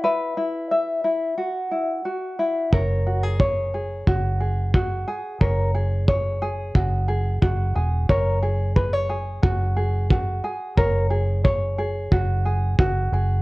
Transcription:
<<
  \new Staff \with { instrumentName = "Ukulele" } { \time 4/4 \key fis \mixolydian \tempo 4 = 90 <e' fis' b' e''>8 e'8 e''8 e'8 fis'8 e'8 fis'8 e'8 | <ais' cis''>8 fis'16 gis'16 cis''8 gis'8 fis'8 gis'8 fis'8 gis'8 | <ais' cis''>8 gis'8 cis''8 gis'8 fis'8 gis'8 fis'8 gis'8 | <ais' cis''>8 gis'8 b'16 cis''16 gis'8 fis'8 gis'8 fis'8 gis'8 |
<ais' cis''>8 gis'8 cis''8 gis'8 fis'8 gis'8 fis'8 gis'8 | }
  \new Staff \with { instrumentName = "Fingered electric bass" } { \clef bass \time 4/4 \key fis \mixolydian r1 | fis,,2 fis,,4. r8 | fis,,2 fis,,4 fis,,8 e,,8 | fis,,2 fis,,4. r8 |
fis,,2 fis,,4 fis,,8 fis,,8 | }
  \new DrumStaff \with { instrumentName = "Drums" } \drummode { \time 4/4 r4 r4 r4 r4 | bd4 bd4 bd4 bd4 | bd4 bd4 bd4 bd4 | bd4 bd4 bd4 bd4 |
bd4 bd4 bd4 bd4 | }
>>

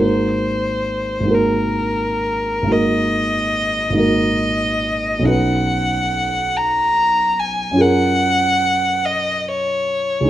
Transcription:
<<
  \new Staff \with { instrumentName = "Violin" } { \time 12/8 \key gis \dorian \tempo 4. = 47 bis'4. ais'4. dis''4. dis''4. | fis''4. ais''4 gis''8 fis''4. dis''8 cis''4 | }
  \new Staff \with { instrumentName = "Grand piano" } { \time 12/8 \key gis \dorian <gis,, ais dis' fis' ais'>4. <gis,, ais dis' fis' ais'>4. <gis,, ais dis' fis' ais'>4. <gis,, ais dis' fis' ais'>4. | <b,, cis' dis' fis' b'>2. <fis, cis' eis' gis' ais'>2. | }
>>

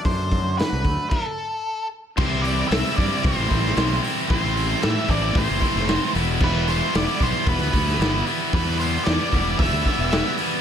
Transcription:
<<
  \new Staff \with { instrumentName = "Lead electric guitar" } { \time 4/4 \key e \minor \tempo 4 = 113 c''4 b'4 a'4. r8 | c''8 d''8 e''8 d''8 c''4. r8 | c''4 e''8 d''8 c''4. r8 | b'8 c''8 d''8 c''8 b'4. r8 |
b'8 c''8 d''4 e''4. r8 | }
  \new Staff \with { instrumentName = "Distorted electric guitar" } { \time 4/4 \key e \minor r1 | <c g c' e'>8 <g c' e'>8 <c g c' e'>8 <g c' e'>8 <c g c' e'>8 <c g c' e'>8 <c g c' e'>8 <g c' e'>8 | <a, e a c' e'>8 <a c' e'>8 <a, e a c' e'>8 <a c' e'>8 <e a c' e'>8 <a, e a c' e'>8 <e a c' e'>8 <e g b e'>8 | <e g b e'>8 <g b e'>8 <e g b e'>8 <g b e'>8 <e g b e'>8 <e g b e'>8 <e g b e'>8 <g b e'>8 |
<e g b e'>8 <g b e'>8 <e g b e'>8 <g b e'>8 <e g b e'>8 <e g b e'>8 <e g b e'>8 <g b e'>8 | }
  \new Staff \with { instrumentName = "Distorted electric guitar" } { \time 4/4 \key e \minor r1 | <c e g c' e'>8 <g c' e'>8 <c e g c' e'>8 <g c' e'>8 <e g c' e'>8 <c e g c' e'>8 <e g c' e'>8 <g c' e'>8 | <a, e a c' e'>8 <a c' e'>8 <a, e a c' e'>8 <a c' e'>8 <e a c' e'>8 <a, e a c' e'>8 <e a c' e'>8 <e g b e'>8 | <e g b e'>8 <g b e'>8 <e g b e'>8 <g b e'>8 <e g b e'>8 <e g b e'>8 <e g b e'>8 <g b e'>8 |
<e g b e'>8 <g b e'>8 <e g b e'>8 <g b e'>8 <e g b e'>8 <e g b e'>8 <e g b e'>8 <g b e'>8 | }
  \new Staff \with { instrumentName = "Clean electric guitar" } { \clef bass \time 4/4 \key e \minor <d fis a d'>8 fis8 d8 a8 r2 | r1 | r1 | r1 |
r1 | }
  \new Staff \with { instrumentName = "Fingered electric bass" } { \clef bass \time 4/4 \key e \minor fis,4~ fis,16 c,16 d,16 r2 r16 | c,4 c,16 r16 g,16 r16 c,16 a,,16 a,,8 b,,8 r8 | a,,4 a,16 r16 a,,8 a,,16 fis,,16 r16 f,,8 r16 e,,8~ | e,,4 e,,16 r16 b,,16 r16 e,,16 d,16 d,8 g,,8 r8 |
e,4 e,16 r16 e,,8 e,,16 d,16 r16 e,,8 r8. | }
  \new DrumStaff \with { instrumentName = "Drums" } \drummode { \time 4/4 <hho bd>8 <hho bd>8 <hho sn>8 <hho bd>8 <cymc bd>4 r4 | <cymc bd>8 hho8 <hho sn>8 <hho bd>8 <hho bd>8 <hho bd>16 sn16 <hho sn>8 hho8 | <hho bd>8 hho8 <hho sn>8 <hho bd>8 <hho bd>8 <hho bd>16 sn16 <hho sn>8 hho8 | <cymc bd>8 hho8 <hho sn>8 <hho bd>8 <hho bd>8 <hho bd>16 sn16 <hho sn>8 hho8 |
<hho bd>8 hho8 <hho sn>8 <hho bd>8 <hho bd>8 <hho bd>8 <hho sn>8 hho8 | }
>>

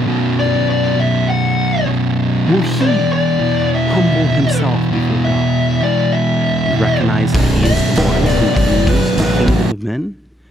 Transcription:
<<
  \new Staff \with { instrumentName = "Lead electric guitar" } { \time 4/4 \key b \minor \tempo 4 = 99 r8 d''8 d''8 e''8 fis''4 r4 | r8 d''8 d''4 e''4. r8 | r8 e''4 d''8 e''4. r8 | r8 e''4 d''8 d''8 b'4 r8 | }
  \new Staff \with { instrumentName = "Distorted electric guitar" } { \clef bass \time 4/4 \key b \minor <b,, fis, b,>1 | <e, b, e>1 | <e, b, e>1 | <b,, fis, b,>1 | }
  \new Staff \with { instrumentName = "Distorted electric guitar" } { \clef bass \time 4/4 \key b \minor <b,, fis, b,>4. <b,, fis, b,>4. <b,, fis, b,>4 | <e, b, e>4. <e, b, e>4. <e, b, e>4 | <e, b, e>4. <e, b, e>4. <e, b, e>4 | <b,, fis, b,>4. <b,, fis, b,>4. <b,, fis, b,>4 | }
  \new Staff \with { instrumentName = "Fingered electric bass" } { \clef bass \time 4/4 \key b \minor r1 | r1 | r1 | b,,,4 d,,4 fis,,4 a,,4 | }
  \new DrumStaff \with { instrumentName = "Drums" } \drummode { \time 4/4 r4 r4 r4 r4 | r4 r4 r4 r4 | r4 r4 r4 r4 | <hho bd>8 hho8 <hho sn>8 <hho sn>8 <hho bd>8 <hho bd>8 <hho sn>8 <hho bd>8 | }
>>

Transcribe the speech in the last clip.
God? Will he humble himself before God and recognize that he is the one who rules in the kingdom of men